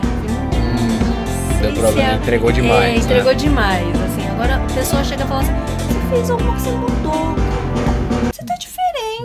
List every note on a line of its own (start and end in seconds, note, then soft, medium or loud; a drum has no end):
0.00 0.25 E1 medium
0.00 0.25 G2 medium
0.00 0.25 D3 medium
0.00 0.26 G3 medium
0.00 0.26 B3 medium
0.00 0.26 D4 medium
0.00 0.26 G4 medium
0.00 0.49 G4 medium
0.00 0.50 D5 medium
0.00 0.50 B5 medium
0.00 1.23 D6 medium
0.00 kick medium
0.00 snare medium
0.00 closed hi-hat medium
0.26 0.48 D1 medium
0.26 0.51 D3 medium
0.26 0.51 G3 medium
0.26 0.51 B3 medium
0.26 0.50 D4 medium
0.26 0.50 G4 medium
0.26 closed hi-hat medium
0.31 0.51 G2 medium
0.50 0.92 D1 medium
0.50 1.23 D2 medium
0.50 1.24 A2 medium
0.50 1.25 D3 medium
0.50 2.45 F3 medium
0.50 1.02 F4 medium
0.50 1.23 E5 medium
0.50 2.45 A5 medium
0.50 kick loud
0.50 closed hi-hat medium
0.54 1.25 A3 medium
0.54 1.25 E4 medium
0.77 closed hi-hat medium
0.89 closed hi-hat medium
1.00 1.10 E1 medium
1.00 1.51 G4 loud
1.00 kick loud
1.00 snare loud
1.00 closed hi-hat medium
1.25 1.66 F1 medium
1.25 1.97 F2 medium
1.25 1.97 C3 medium
1.25 1.98 F3 medium
1.25 1.98 A3 medium
1.25 1.98 C4 medium
1.25 1.98 F4 medium
1.25 3.44 C5 medium
1.25 3.44 C6 medium
1.25 closed hi-hat medium
1.50 1.96 F4 medium
1.50 kick loud
1.50 closed hi-hat medium
1.75 2.05 F1 medium
1.75 closed hi-hat medium
1.87 closed hi-hat medium
1.97 2.46 F2 medium
1.97 2.47 C3 medium
1.97 2.21 E4 medium
1.97 kick loud
1.97 snare medium
1.97 closed hi-hat soft
2.01 2.47 F3 medium
2.01 2.47 A3 medium
2.01 2.48 C4 medium
2.01 2.48 F4 medium
2.13 2.42 G1 medium
2.21 2.28 D4 medium
2.21 closed hi-hat soft
2.46 2.88 C2 medium
2.46 3.20 C3 medium
2.46 3.20 G3 medium
2.46 3.20 C4 medium
2.46 2.97 E4 medium
2.46 3.46 E4 medium
2.46 4.43 G5 medium
2.46 kick loud
2.46 closed hi-hat medium
2.50 3.21 E4 medium
2.50 3.20 G4 medium
2.50 3.19 C5 medium
2.72 closed hi-hat soft
2.96 3.16 C2 medium
2.96 3.47 G4 medium
2.96 kick loud
2.96 snare loud
2.96 closed hi-hat medium
3.21 3.46 C3 medium
3.21 3.45 G3 medium
3.21 3.45 C4 medium
3.21 3.45 E4 medium
3.21 3.44 G4 medium
3.21 3.44 C5 medium
3.21 closed hi-hat medium
3.33 3.43 F#1 medium
3.45 3.66 G1 medium
3.45 4.18 G2 medium
3.45 4.18 D3 medium
3.45 4.19 G3 medium
3.45 4.19 B3 medium
3.45 3.93 F4 medium
3.45 4.42 B4 medium
3.45 4.41 D5 medium
3.45 4.41 D6 medium
3.45 kick loud
3.45 closed hi-hat medium
3.49 4.19 D4 medium
3.49 4.18 G4 medium
3.70 4.01 G1 medium
3.70 closed hi-hat medium
3.94 4.17 E4 medium
3.94 kick medium
3.94 snare loud
3.94 closed hi-hat medium
4.07 4.37 A1 medium
4.18 4.43 B3 medium
4.18 4.40 D4 medium
4.18 4.42 D4 medium
4.18 4.42 G4 medium
4.18 closed hi-hat medium
4.22 4.43 G2 medium
4.22 4.44 D3 medium
4.22 4.43 G3 medium
4.41 4.84 D1 medium
4.41 5.16 D2 medium
4.41 5.16 A2 medium
4.41 4.89 D4 medium
4.41 6.37 A4 medium
4.41 6.37 D5 medium
4.41 5.16 E5 medium
4.41 5.16 D6 medium
4.41 kick loud
4.41 closed hi-hat medium
4.46 5.17 D3 medium
4.46 5.17 A3 medium
4.46 5.17 E4 medium
4.68 closed hi-hat medium
4.81 closed hi-hat medium
4.90 5.03 D2 medium
4.90 5.39 F4 medium
4.90 kick loud
4.90 snare loud
4.90 closed hi-hat medium
5.15 5.57 F1 medium
5.15 5.88 F2 medium
5.15 5.89 C3 medium
5.15 5.90 F3 medium
5.15 5.90 A3 medium
5.15 5.90 C4 medium
5.15 7.35 C5 medium
5.15 7.35 C6 medium
5.15 closed hi-hat medium
5.20 5.91 F4 medium
5.39 5.88 E4 medium
5.39 kick loud
5.39 closed hi-hat medium
5.66 5.96 F1 medium
5.66 closed hi-hat medium
5.78 closed hi-hat medium
5.88 6.37 F2 medium
5.88 6.38 C3 medium
5.88 6.38 F3 medium
5.88 6.38 A3 medium
5.88 6.39 C4 medium
5.88 6.37 D4 medium
5.88 kick medium
5.88 snare loud
5.88 closed hi-hat medium
5.93 6.39 F4 medium
6.02 6.32 F2 medium
6.15 closed hi-hat soft
6.38 6.79 C2 medium
6.38 7.11 C3 medium
6.38 7.12 G3 medium
6.38 7.12 C4 medium
6.38 7.12 E4 medium
6.38 8.31 G4 medium
6.38 7.36 E5 medium
6.38 kick loud
6.38 closed hi-hat medium
6.42 7.11 G4 medium
6.42 7.10 C5 medium
6.64 closed hi-hat medium
6.88 7.08 C2 medium
6.88 kick loud
6.88 snare loud
6.88 closed hi-hat medium
7.12 7.36 C3 medium
7.12 7.37 G3 medium
7.12 7.36 C4 medium
7.12 8.07 D4 medium
7.12 7.36 E4 medium
7.12 7.36 G4 medium
7.12 7.35 C5 medium
7.12 closed hi-hat medium
7.23 7.34 F1 medium
7.37 7.57 G1 medium
7.37 8.09 G2 medium
7.37 8.09 D3 medium
7.37 8.10 G3 medium
7.37 8.10 B3 medium
7.37 8.09 D4 medium
7.37 8.08 G4 medium
7.37 8.31 B4 medium
7.37 8.31 D5 medium
7.37 8.31 B5 medium
7.37 kick loud
7.37 snare medium
7.49 snare soft
7.60 7.83 F1 medium
7.74 snare medium
7.86 8.09 E1 medium
7.86 kick medium
7.86 snare medium
8.09 8.31 D1 medium
8.09 8.31 G2 medium
8.09 8.31 D3 medium
8.09 8.31 G3 medium
8.09 8.31 B3 medium
8.09 8.31 D4 medium
8.09 8.31 G4 medium
8.09 snare medium
8.22 snare medium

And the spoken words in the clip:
Falei, hum, Hum, não sei Deu se problema, é... entregou demais, é, entregou né? demais, assim. Agora a pessoa chega e fala assim, você fez alguma que você mudou. Tá- você tá diferente.